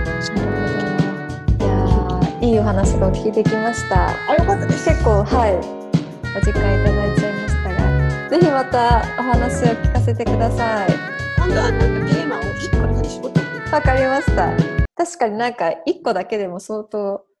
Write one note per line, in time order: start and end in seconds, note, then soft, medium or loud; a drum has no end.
0.05 0.22 B1 medium
0.05 0.34 E3 medium
0.05 0.34 G#4 medium
0.05 closed hi-hat medium
0.05 low conga medium
0.05 shaker soft
0.24 shaker soft
0.36 0.63 G#1 medium
0.36 1.56 D3 medium
0.36 1.22 F#3 medium
0.36 1.22 B3 medium
0.36 1.22 E4 medium
0.36 1.57 F#4 loud
0.36 1.23 G#4 medium
0.36 closed hi-hat medium
0.36 shaker medium
0.55 shaker soft
0.67 closed hi-hat medium
0.67 low conga medium
0.67 shaker soft
0.86 closed hi-hat soft
0.86 high conga soft
0.86 shaker soft
0.98 snare loud
0.98 closed hi-hat medium
0.98 shaker medium
1.16 shaker soft
1.29 closed hi-hat medium
1.29 low conga medium
1.29 shaker soft
1.48 1.58 G#1 medium
1.48 kick medium
1.48 closed hi-hat soft
1.48 shaker soft
1.60 1.86 G1 medium
1.60 2.46 A3 medium
1.60 2.46 D4 medium
1.60 2.46 G4 medium
1.60 2.46 B4 medium
1.60 closed hi-hat medium
1.60 shaker medium
1.79 shaker soft
1.91 2.17 B1 medium
1.91 2.20 A5 medium
1.91 kick medium
1.91 closed hi-hat medium
1.91 shaker soft
2.10 high conga medium
2.10 shaker soft
2.22 2.51 G5 medium
2.22 snare loud
2.22 closed hi-hat medium
2.22 shaker medium
2.41 2.51 G1 medium
2.41 shaker soft
2.52 2.79 G1 medium
2.52 2.82 F5 medium
2.52 open hi-hat soft
2.52 low conga medium
2.52 shaker soft
2.72 shaker soft
2.83 3.10 F#1 medium
2.83 3.69 F#3 medium
2.83 3.70 B3 medium
2.83 3.70 E4 medium
2.83 3.70 A4 loud
2.83 kick loud
2.83 closed hi-hat medium
2.83 shaker medium
3.03 shaker soft
3.14 closed hi-hat medium
3.14 shaker soft
3.33 closed hi-hat soft
3.33 shaker soft
3.45 4.09 A4 loud
3.45 snare loud
3.45 closed hi-hat medium
3.45 shaker medium
3.65 shaker soft
3.77 closed hi-hat medium
3.77 low conga medium
3.77 shaker soft
3.95 4.06 G#1 medium
3.95 kick medium
3.95 shaker soft
4.08 4.40 G#4 medium
4.08 closed hi-hat medium
4.08 high conga soft
4.08 shaker medium
4.27 shaker soft
4.38 4.65 A1 medium
4.38 5.01 F#3 medium
4.38 5.01 B3 medium
4.38 5.02 E4 medium
4.38 5.31 F#4 medium
4.38 5.02 A4 medium
4.38 kick loud
4.38 closed hi-hat medium
4.38 shaker soft
4.58 high conga medium
4.58 shaker soft
4.69 snare loud
4.69 closed hi-hat medium
4.69 shaker medium
4.89 kick medium
4.89 shaker soft
5.00 5.17 C#2 medium
5.00 closed hi-hat medium
5.00 low conga medium
5.00 shaker soft
5.19 shaker medium
5.30 5.57 D#2 loud
5.30 6.17 G#3 medium
5.30 6.17 C#4 medium
5.30 6.17 F#4 medium
5.30 6.17 A#4 medium
5.30 closed hi-hat medium
5.30 shaker medium
5.50 shaker soft
5.62 closed hi-hat medium
5.62 shaker soft
5.81 shaker soft
5.93 snare loud
5.93 closed hi-hat loud
5.93 shaker medium
6.11 shaker soft
6.23 6.46 A#4 medium
6.23 closed hi-hat medium
6.23 low conga medium
6.23 shaker soft
6.43 6.56 D#2 medium
6.43 6.58 C#5 medium
6.43 kick medium
6.43 closed hi-hat soft
6.43 shaker soft
6.54 6.81 G#1 medium
6.54 6.81 C4 medium
6.54 6.81 D#4 medium
6.54 6.81 F#4 medium
6.54 6.82 G#4 medium
6.54 6.88 C5 loud
6.54 closed hi-hat medium
6.54 high conga soft
6.54 shaker medium
6.74 shaker soft
6.85 7.12 C2 medium
6.85 7.49 C4 medium
6.85 7.49 D#4 medium
6.85 7.49 F#4 medium
6.85 7.50 G#4 medium
6.85 7.19 D#5 medium
6.85 kick medium
6.85 closed hi-hat medium
6.85 shaker soft
7.05 high conga medium
7.05 shaker soft
7.17 7.51 C5 loud
7.17 snare loud
7.17 closed hi-hat medium
7.17 shaker medium
7.36 snare soft
7.36 shaker soft
7.48 7.74 D2 medium
7.48 7.68 G#4 medium
7.48 closed hi-hat medium
7.48 low conga medium
7.48 shaker soft
7.67 7.82 A4 medium
7.67 shaker soft
7.78 8.05 C#2 loud
7.78 8.64 G#3 medium
7.78 8.65 C#4 medium
7.78 8.65 F#4 medium
7.78 8.65 B4 medium
7.78 8.01 B4 medium
7.78 kick loud
7.78 closed hi-hat medium
7.78 shaker medium
7.98 8.13 A4 medium
7.98 shaker soft
8.10 8.29 G#4 medium
8.10 closed hi-hat medium
8.10 shaker soft
8.29 8.74 F#4 medium
8.29 shaker soft
8.41 snare loud
8.41 closed hi-hat loud
8.41 shaker medium
8.59 shaker soft
8.71 8.95 E4 medium
8.71 closed hi-hat medium
8.71 low conga medium
8.71 shaker soft
8.90 9.01 D#2 medium
8.90 9.06 F#4 medium
8.90 kick medium
8.90 shaker soft
9.03 9.34 G#4 medium
9.03 closed hi-hat medium
9.03 high conga soft
9.03 shaker medium
9.22 shaker soft
9.33 9.60 E2 medium
9.33 9.96 G#3 medium
9.33 9.96 C#4 medium
9.33 9.96 F#4 medium
9.33 9.56 G#4 medium
9.33 9.42 C5 medium
9.33 kick medium
9.33 closed hi-hat medium
9.33 shaker soft
9.40 10.00 C#5 medium
9.53 9.68 E4 medium
9.53 high conga medium
9.53 shaker soft
9.65 9.96 D#4 medium
9.65 snare loud
9.65 closed hi-hat medium
9.65 shaker medium
9.84 kick medium
9.84 shaker soft
9.95 10.12 G#2 medium
9.95 closed hi-hat medium
9.95 low conga medium
9.95 shaker soft
10.15 shaker soft
10.26 10.52 G#1 loud
10.26 11.12 G#3 medium
10.26 11.12 C#4 medium
10.26 11.12 F#4 medium
10.26 11.13 B4 loud
10.26 closed hi-hat medium
10.26 shaker medium
10.46 shaker soft
10.57 10.76 A#4 loud
10.57 closed hi-hat medium
10.57 low conga medium
10.57 shaker soft
10.76 10.90 G#4 medium
10.76 closed hi-hat soft
10.76 shaker soft
10.88 11.10 F#4 medium
10.88 snare loud
10.88 closed hi-hat medium
10.88 shaker medium
11.07 11.41 C#5 loud
11.07 shaker soft
11.19 closed hi-hat medium
11.19 low conga medium
11.19 shaker soft
11.38 11.48 G#1 medium
11.38 11.50 B4 medium
11.38 kick medium
11.38 closed hi-hat soft
11.38 shaker soft
11.49 11.76 G1 medium
11.49 11.76 A3 medium
11.49 11.76 D4 medium
11.49 11.76 G4 medium
11.49 11.72 A4 medium
11.49 11.76 B4 medium
11.49 closed hi-hat medium
11.49 high conga soft
11.49 shaker medium
11.70 12.03 G4 medium
11.70 high conga medium
11.70 shaker soft
11.79 12.07 B1 medium
11.79 12.43 A3 medium
11.79 12.43 D4 medium
11.79 12.44 G4 medium
11.79 12.44 A4 medium
11.79 kick medium
11.79 closed hi-hat medium
11.79 shaker soft
12.01 12.15 A#4 medium
12.01 high conga medium
12.01 shaker soft
12.11 12.35 A4 medium
12.11 snare loud
12.11 closed hi-hat medium
12.11 shaker medium
12.31 12.94 C#5 medium
12.31 shaker soft
12.42 12.69 G1 medium
12.42 closed hi-hat medium
12.42 low conga medium
12.42 shaker soft
12.61 shaker soft
12.73 13.00 F#1 loud
12.73 13.59 F#3 medium
12.73 13.59 B3 medium
12.73 13.59 E4 medium
12.73 13.60 A4 medium
12.73 kick loud
12.73 closed hi-hat medium
12.73 shaker medium
12.92 shaker soft
13.04 closed hi-hat medium
13.04 shaker soft
13.23 closed hi-hat soft
13.23 shaker medium
13.35 13.59 B4 medium
13.35 snare loud
13.35 closed hi-hat medium
13.35 shaker medium
13.54 shaker soft
13.58 13.80 A4 medium
13.66 closed hi-hat medium
13.66 low conga medium
13.66 shaker soft
13.78 14.02 B4 medium
13.84 13.95 G#1 medium
13.84 kick medium
13.84 closed hi-hat soft
13.84 shaker soft
13.97 14.22 C#5 loud
13.97 closed hi-hat medium
13.97 high conga soft
13.97 shaker medium
14.16 shaker soft
14.20 14.43 B4 medium
14.27 14.54 A1 medium
14.27 14.86 F#3 medium
14.27 14.86 B3 medium
14.27 14.86 E4 medium
14.27 14.86 G#4 medium
14.27 kick medium
14.27 closed hi-hat medium
14.27 shaker soft
14.41 14.63 A4 medium
14.47 high conga medium
14.47 shaker soft
14.59 14.86 C#5 medium
14.59 snare loud
14.59 closed hi-hat medium
14.59 shaker medium
14.78 kick medium
14.78 shaker soft